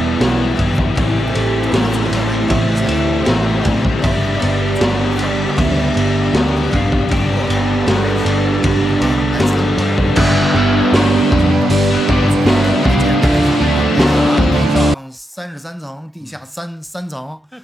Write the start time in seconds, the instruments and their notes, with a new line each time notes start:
Already playing: picked electric bass E1, overdriven electric guitar E3 G3 B3 E4, twelve-string acoustic guitar B3 D4 G4, string machine E4 D5 G5, clean electric guitar A5
0.20 picked electric bass B1, overdriven electric guitar E3 G3 B3 E4, twelve-string acoustic guitar G4, snare, ride
0.57 picked electric bass G1, twelve-string acoustic guitar D4, kick, ride
0.78 kick
0.95 picked electric bass A1, overdriven electric guitar A2 E3 A3, twelve-string acoustic guitar E3, string machine G4 C5 A5, clean electric guitar G5, kick, ride
0.99 overdriven electric guitar C4 E4
1.35 picked electric bass A1, twelve-string acoustic guitar A3, ride
1.72 picked electric bass A1, overdriven electric guitar E3 A3 C4, twelve-string acoustic guitar G4, snare, ride
1.76 overdriven electric guitar E4
2.10 picked electric bass A1, twelve-string acoustic guitar C4, ride
2.48 picked electric bass A1, overdriven electric guitar A2 E3 A3 C4 E4, twelve-string acoustic guitar E3, clean electric guitar E5, kick, ride
2.87 picked electric bass D2, twelve-string acoustic guitar A3, overdriven electric guitar A3 C4 E4, ride
3.25 picked electric bass A1, overdriven electric guitar E3 A3 C4 E4, twelve-string acoustic guitar G4, snare, ride
3.64 picked electric bass A2, twelve-string acoustic guitar C4, kick, ride
3.85 kick
4.02 picked electric bass G1, overdriven electric guitar G2 D3 G3 B3 D4, twelve-string acoustic guitar B3, string machine D5 B5, clean electric guitar E5, kick, ride
4.40 picked electric bass G1, twelve-string acoustic guitar B3, ride
4.78 picked electric bass G1, overdriven electric guitar D3 G3 B3, twelve-string acoustic guitar G4, clean electric guitar D5, snare, ride
4.82 overdriven electric guitar D4
5.17 twelve-string acoustic guitar D4, ride
5.57 picked electric bass D2, overdriven electric guitar G2 D3 G3 B3 D4, twelve-string acoustic guitar B3, clean electric guitar E5, kick, ride
5.94 picked electric bass G1, twelve-string acoustic guitar B3, overdriven electric guitar B3 D4, ride
5.98 overdriven electric guitar G3
6.33 picked electric bass D2, overdriven electric guitar D3 G3 B3 D4, twelve-string acoustic guitar G4, snare, ride
6.71 picked electric bass G1, twelve-string acoustic guitar D4, kick, ride
6.76 clean electric guitar F5
6.92 kick
7.08 picked electric bass G1, overdriven electric guitar G2 D3 G3 B3 D4, twelve-string acoustic guitar G3, string machine B4, clean electric guitar G5, kick, ride
7.13 string machine A5
7.47 picked electric bass G1, twelve-string acoustic guitar B3, ride
7.86 picked electric bass G1, overdriven electric guitar D3 G3 B3 D4, twelve-string acoustic guitar A4, snare, ride
8.24 picked electric bass G1, twelve-string acoustic guitar D4, ride
8.63 picked electric bass G1, overdriven electric guitar G2 D3 G3 B3 D4, twelve-string acoustic guitar G3, kick, ride
9.01 picked electric bass C2, overdriven electric guitar G3 B3 D4, twelve-string acoustic guitar B3, ride
9.39 picked electric bass G1, overdriven electric guitar D3 G3 B3 D4, twelve-string acoustic guitar A4, snare, ride
9.78 picked electric bass G2, twelve-string acoustic guitar D4, ride
9.98 kick
10.16 picked electric bass G1, overdriven electric guitar G2 D3 G3 B3 D4, twelve-string acoustic guitar B3, string machine D4 B4 G5, clean electric guitar E5, kick, crash
10.35 overdriven electric guitar G3 B3 D4
10.54 picked electric bass G1, overdriven electric guitar G2 D3 G3 B3 D4, twelve-string acoustic guitar B3
10.75 overdriven electric guitar G3 B3 D4
10.93 picked electric bass G1, overdriven electric guitar G2 D3 G3 B3 D4, twelve-string acoustic guitar B3, clean electric guitar D5, snare, open hi-hat
11.10 overdriven electric guitar G3 B3 D4
11.31 picked electric bass F2, overdriven electric guitar G2 D3 G3, twelve-string acoustic guitar B3, muted overdriven electric guitar stroke, kick
11.50 overdriven electric guitar G3 B3 D4, muted overdriven electric guitar stroke
11.69 picked electric bass G1, overdriven electric guitar G2 D3 G3, twelve-string acoustic guitar D4, clean electric guitar D5, open hi-hat
11.90 overdriven electric guitar G3 B3 D4
12.08 picked electric bass G1, overdriven electric guitar G2 D3 G3 B3 D4, twelve-string acoustic guitar G4, kick
12.28 muted overdriven electric guitar stroke
12.45 picked electric bass G1, overdriven electric guitar G2 D3 G3 B3, twelve-string acoustic guitar D4, snare, open hi-hat
12.49 overdriven electric guitar D4, clean electric guitar E5
12.64 overdriven electric guitar G3 B3 D4
12.83 picked electric bass C2, overdriven electric guitar G2 D3 G3 B3 D4, twelve-string acoustic guitar B3, clean electric guitar F5, kick
13.03 overdriven electric guitar G3 B3 D4
13.21 picked electric bass D2, overdriven electric guitar D3 F3 A3, twelve-string acoustic guitar F3, string machine C5 F5, kick, open hi-hat
13.25 overdriven electric guitar D4
13.41 overdriven electric guitar F3 A3 D4
13.60 picked electric bass D2, overdriven electric guitar D3 F3 A3 D4, twelve-string acoustic guitar C4
13.80 overdriven electric guitar F3 A3 D4
13.98 picked electric bass D2, overdriven electric guitar D3 F3 A3 D4, twelve-string acoustic guitar F3, snare, open hi-hat
14.16 overdriven electric guitar F3 A3 D4
14.37 picked electric bass D2, overdriven electric guitar D3 A3 D4, twelve-string acoustic guitar C4, muted overdriven electric guitar stroke, kick
14.54 overdriven electric guitar F3 A3 D4, muted overdriven electric guitar stroke
14.74 picked electric bass D2, overdriven electric guitar D3 A3 D4, twelve-string acoustic guitar D4, open hi-hat